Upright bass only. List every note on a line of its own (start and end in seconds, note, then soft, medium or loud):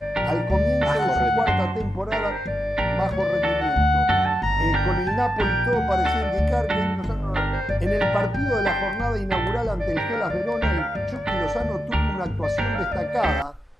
0.00 0.10 G1 medium
0.17 0.43 A#1 loud
0.50 1.02 D2 loud
1.15 1.41 D2 loud
1.48 1.74 F#2 loud
1.80 2.33 G1 loud
2.46 2.72 G1 loud
2.78 3.04 A#1 loud
3.11 3.63 D2 loud
3.76 4.02 D2 loud
4.09 4.35 F#2 loud
4.42 4.94 G1 loud
5.07 5.33 G1 loud
5.40 5.66 A#1 loud
5.73 6.25 D2 loud
6.38 6.64 D2 medium
6.71 6.97 F#2 loud
7.04 7.56 G1 loud
7.69 7.95 G1 loud
8.02 8.28 A#1 loud
8.34 8.86 G1 loud
8.99 9.26 G1 loud
9.32 9.58 A#1 loud
9.65 9.91 G1 medium
9.97 10.23 G1 medium
10.30 10.56 D2 medium
10.62 10.76 D2 medium
10.95 11.21 G1 medium
11.28 11.54 G1 medium
11.60 11.87 D2 medium
11.94 12.07 D2 medium
12.26 12.52 G1 loud
12.58 12.85 G1 medium
12.92 13.18 D2 medium
13.24 13.37 D2 medium